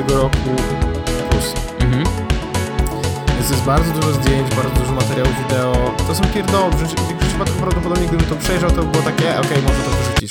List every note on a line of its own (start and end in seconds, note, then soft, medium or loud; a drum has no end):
0.00 1.79 B2 medium
0.00 1.79 E3 medium
0.00 0.55 G#3 medium
0.00 1.79 G#3 medium
0.00 0.55 B3 medium
0.00 0.55 E4 medium
0.00 1.79 E4 medium
0.00 1.79 G#4 medium
0.00 0.55 B4 medium
0.09 0.28 E1 medium
0.09 0.15 G#4 loud
0.09 open hi-hat loud
0.21 0.32 G#4 medium
0.21 closed hi-hat soft
0.21 high conga medium
0.33 0.43 E2 medium
0.33 0.44 E4 medium
0.33 kick loud
0.33 snare loud
0.33 closed hi-hat medium
0.46 0.57 D4 medium
0.46 closed hi-hat soft
0.58 0.68 E1 medium
0.58 0.88 G#3 medium
0.58 0.88 B3 medium
0.58 0.88 E4 medium
0.58 0.64 G#4 loud
0.58 0.88 B4 loud
0.58 open hi-hat loud
0.70 0.81 G#4 medium
0.70 closed hi-hat soft
0.70 high conga medium
0.82 1.02 E2 loud
0.82 0.93 E4 medium
0.82 kick loud
0.82 closed hi-hat medium
0.95 1.06 D4 medium
0.95 closed hi-hat soft
1.07 1.17 E1 loud
1.07 1.78 G#3 loud
1.07 1.78 B3 medium
1.07 1.78 E4 medium
1.07 1.78 B4 loud
1.07 1.18 E5 medium
1.07 open hi-hat loud
1.19 1.30 D4 medium
1.19 snare soft
1.19 closed hi-hat soft
1.31 1.41 E2 medium
1.31 1.38 B4 medium
1.31 kick loud
1.31 snare loud
1.31 closed hi-hat medium
1.44 1.51 B4 loud
1.44 closed hi-hat soft
1.56 1.66 E1 loud
1.56 1.67 B4 medium
1.56 open hi-hat medium
1.68 1.80 E4 medium
1.68 closed hi-hat soft
1.80 1.90 F#1 loud
1.80 3.76 C#3 medium
1.80 3.76 F#3 medium
1.80 2.52 A3 medium
1.80 3.76 A3 medium
1.80 2.52 C#4 medium
1.80 2.52 F#4 medium
1.80 1.92 F#4 medium
1.80 3.76 F#4 medium
1.80 7.67 A4 medium
1.80 2.52 C#5 medium
1.80 kick loud
1.80 closed hi-hat medium
1.93 2.04 E4 medium
1.93 closed hi-hat soft
2.05 2.25 F#2 medium
2.05 2.12 B4 loud
2.05 kick medium
2.05 open hi-hat loud
2.18 2.29 A4 medium
2.18 closed hi-hat soft
2.30 2.40 F#1 medium
2.30 2.41 F#4 medium
2.30 kick loud
2.30 snare loud
2.30 closed hi-hat medium
2.42 2.53 E4 medium
2.42 closed hi-hat soft
2.54 2.64 F#2 medium
2.54 2.85 A3 medium
2.54 2.85 C#4 medium
2.54 2.85 F#4 medium
2.54 2.61 B4 loud
2.54 2.85 C#5 loud
2.54 open hi-hat loud
2.67 2.78 A4 medium
2.67 closed hi-hat soft
2.79 2.89 F#1 loud
2.79 2.90 F#4 medium
2.79 kick loud
2.79 closed hi-hat medium
2.91 3.02 E4 medium
2.91 closed hi-hat soft
3.04 3.14 F#2 medium
3.04 3.10 B4 loud
3.04 open hi-hat loud
3.16 3.27 A4 medium
3.16 closed hi-hat soft
3.27 3.48 F#1 medium
3.27 3.75 A3 medium
3.27 3.75 C#4 medium
3.27 3.75 F#4 medium
3.27 3.39 F#4 medium
3.27 3.75 C#5 loud
3.27 kick loud
3.27 snare loud
3.27 closed hi-hat medium
3.41 3.52 E4 medium
3.41 snare soft
3.41 closed hi-hat soft
3.41 high conga medium
3.53 3.63 F#2 medium
3.53 3.60 B4 loud
3.53 open hi-hat loud
3.65 3.76 A4 medium
3.65 closed hi-hat soft
3.65 high conga medium
3.77 3.87 A1 loud
3.77 5.72 C#3 medium
3.77 5.72 E3 medium
3.77 4.48 A3 medium
3.77 7.67 A3 medium
3.77 4.48 C#4 medium
3.77 4.48 E4 medium
3.77 5.72 E4 medium
3.77 3.89 A4 medium
3.77 4.48 C#5 medium
3.77 kick loud
3.77 closed hi-hat medium
3.90 4.01 G#4 medium
3.90 closed hi-hat soft
4.02 4.22 A2 medium
4.02 4.09 C#5 loud
4.02 open hi-hat loud
4.14 4.26 C#5 medium
4.14 closed hi-hat soft
4.14 high conga medium
4.27 4.37 A1 medium
4.27 4.38 A4 medium
4.27 kick loud
4.27 snare loud
4.27 closed hi-hat medium
4.39 4.50 G#4 medium
4.39 closed hi-hat soft
4.51 4.61 A2 medium
4.51 4.81 A3 medium
4.51 4.81 C#4 medium
4.51 4.81 E4 medium
4.51 4.81 C#5 loud
4.51 4.58 C#5 loud
4.51 open hi-hat loud
4.63 4.75 C#5 medium
4.63 closed hi-hat soft
4.63 high conga medium
4.76 4.95 A1 medium
4.76 4.87 A4 medium
4.76 kick loud
4.76 closed hi-hat medium
4.88 4.99 G#4 medium
4.88 closed hi-hat soft
5.00 5.10 A2 loud
5.00 5.07 C#5 loud
5.00 open hi-hat loud
5.13 5.24 C#5 medium
5.13 snare soft
5.13 closed hi-hat soft
5.25 5.35 A1 medium
5.25 5.71 A3 medium
5.25 5.71 C#4 medium
5.25 5.71 E4 medium
5.25 5.36 A4 medium
5.25 5.71 C#5 loud
5.25 kick loud
5.25 snare loud
5.25 closed hi-hat medium
5.37 5.48 G#4 medium
5.37 closed hi-hat soft
5.50 5.59 A2 loud
5.50 5.56 C#5 loud
5.50 open hi-hat loud
5.62 5.73 C#5 medium
5.62 closed hi-hat soft
5.74 5.84 F#1 loud
5.74 7.69 C#3 medium
5.74 7.69 F#3 medium
5.74 6.45 A3 medium
5.74 6.45 C#4 medium
5.74 6.45 F#4 medium
5.74 5.85 F#4 medium
5.74 7.69 F#4 medium
5.74 6.45 C#5 medium
5.74 kick loud
5.74 closed hi-hat medium
5.86 5.97 E4 medium
5.86 closed hi-hat soft
5.99 6.19 F#2 medium
5.99 6.05 B4 loud
5.99 kick medium
5.99 open hi-hat loud
6.11 6.22 A4 medium
6.11 closed hi-hat soft
6.23 6.33 F#1 medium
6.23 6.34 F#4 medium
6.23 kick loud
6.23 snare loud
6.23 closed hi-hat medium
6.36 6.47 E4 medium
6.36 closed hi-hat soft
6.48 6.58 F#2 medium
6.48 6.78 A3 medium
6.48 6.78 C#4 medium
6.48 6.78 F#4 medium
6.48 6.55 B4 loud
6.48 6.78 C#5 loud
6.48 open hi-hat loud
6.60 6.71 A4 medium
6.60 closed hi-hat soft
6.72 6.82 F#1 loud
6.72 6.84 F#4 medium
6.72 kick loud
6.72 closed hi-hat medium
6.85 6.96 E4 medium
6.85 closed hi-hat soft
6.97 7.07 F#2 medium
6.97 7.04 B4 loud
6.97 open hi-hat loud
7.09 7.20 A4 medium
7.09 closed hi-hat soft
7.21 7.41 F#1 medium
7.21 7.68 A3 medium
7.21 7.68 C#4 medium
7.21 7.68 F#4 medium
7.21 7.33 F#4 medium
7.21 7.68 C#5 loud
7.21 kick loud
7.21 snare loud
7.21 closed hi-hat medium
7.34 7.45 E4 medium
7.34 snare soft
7.34 closed hi-hat soft
7.34 high conga medium
7.46 7.56 F#2 medium
7.46 7.53 B4 loud
7.46 open hi-hat loud
7.59 7.70 A4 medium
7.59 closed hi-hat soft
7.59 high conga medium
7.71 7.81 E2 loud
7.71 8.68 B2 medium
7.71 8.68 E3 medium
7.71 8.42 G#3 medium
7.71 9.66 G#3 medium
7.71 8.42 B3 medium
7.71 7.82 E4 medium
7.71 8.42 E4 medium
7.71 8.68 E4 medium
7.71 9.66 G#4 medium
7.71 8.42 B4 medium
7.71 kick loud
7.71 closed hi-hat medium
7.83 7.94 D4 medium
7.83 closed hi-hat soft
7.95 8.15 E1 medium
7.95 8.02 G#4 loud
7.95 kick medium
7.95 open hi-hat loud
8.08 8.19 G#4 medium
8.08 closed hi-hat soft
8.08 high conga medium
8.19 8.30 E2 medium
8.19 8.31 E4 medium
8.19 kick loud
8.19 snare loud
8.19 closed hi-hat medium
8.32 8.43 D4 medium
8.32 closed hi-hat soft
8.44 8.55 E1 medium
8.44 8.75 G#3 medium
8.44 8.75 C#4 medium
8.44 8.75 F4 medium
8.44 8.51 G#4 loud
8.44 8.75 C#5 loud
8.44 open hi-hat loud
8.57 8.68 G#4 medium
8.57 closed hi-hat soft
8.57 high conga medium
8.69 8.89 C#2 medium
8.69 9.67 C#3 medium
8.69 9.67 F3 medium
8.69 8.80 C#4 medium
8.69 9.67 F4 medium
8.69 kick loud
8.69 closed hi-hat medium
8.69 swell medium
8.81 8.92 B3 medium
8.81 closed hi-hat soft
8.94 9.04 C#3 medium
8.94 9.65 G#3 loud
8.94 9.05 C#4 medium
8.94 9.65 C#4 medium
8.94 9.65 F4 medium
8.94 9.65 C#5 loud
8.94 open hi-hat loud
9.06 9.13 B3 loud
9.06 snare soft
9.06 closed hi-hat soft
9.18 9.29 F4 medium
9.18 snare loud
9.18 closed hi-hat medium
9.31 9.42 C#3 medium
9.31 closed hi-hat soft
9.43 9.50 F4 loud
9.43 snare medium
9.43 open hi-hat loud
9.55 9.62 C#3 medium
9.55 snare loud
9.55 closed hi-hat soft
9.67 9.78 F#1 loud
9.67 9.83 A3 medium
9.67 10.20 A3 medium
9.67 10.20 C#4 medium
9.67 9.83 C#4 loud
9.67 9.79 F#4 medium
9.67 10.20 F#4 medium
9.67 10.20 C#5 medium
9.67 10.20 F#5 medium
9.67 10.20 A5 medium
9.67 10.20 C#6 medium
9.67 kick loud
9.67 closed hi-hat medium
9.67 crash loud
9.80 9.91 E4 medium
9.80 closed hi-hat soft
9.92 10.12 F#2 medium
9.92 10.15 A3 medium
9.92 10.15 C#4 medium
9.92 9.99 B4 loud
9.92 kick medium
9.92 open hi-hat loud
10.04 10.16 A4 medium
10.04 closed hi-hat medium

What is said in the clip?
roku plus. Mhm. Więc jest bardzo dużo zdjęć, bardzo dużo materiałów wideo. To są pierdoły. W większości przypadków prawdopodobnie gdybym to przejrzał, to by było takie, okej, okay, można to wyrzucić